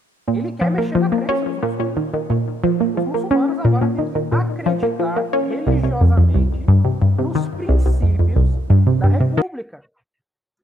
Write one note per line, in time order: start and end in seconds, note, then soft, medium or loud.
0.28 0.36 A#2 medium
0.61 0.69 F3 medium
0.78 0.83 A#3 medium
0.95 1.07 F3 medium
1.12 1.17 A#3 medium
1.29 1.37 C#4 loud
1.63 1.75 A#2 medium
1.80 1.84 A#2 medium
1.97 2.05 D#3 medium
2.14 2.18 D#3 medium
2.30 2.38 A#2 medium
2.64 2.72 F3 medium
2.80 2.85 A#3 medium
2.97 3.09 F3 medium
3.14 3.19 A#3 medium
3.31 3.39 C#4 medium
3.65 3.77 A#2 medium
3.81 3.86 A#2 medium
3.98 4.07 D#3 medium
4.15 4.20 D#3 medium
4.32 4.40 A#2 medium
4.66 4.74 F3 medium
4.83 4.88 A#3 medium
4.99 5.12 F3 medium
5.16 5.21 A#3 medium
5.33 5.41 C#4 medium
5.67 5.79 C2 loud
5.84 5.89 C2 medium
6.01 6.09 F2 medium
6.17 6.22 F2 medium
6.34 6.42 C2 medium
6.68 6.76 G2 medium
6.85 6.90 C3 medium
7.02 7.14 G2 medium
7.18 7.23 C3 medium
7.35 7.43 D#3 medium
7.69 7.81 C2 medium
7.86 7.91 C2 medium
8.02 8.11 F2 medium
8.19 8.24 F2 medium
8.36 8.45 C2 medium
8.70 8.78 G2 medium
8.87 8.92 C3 medium
9.04 9.16 G2 medium
9.20 9.26 C3 medium
9.37 9.42 D#3 loud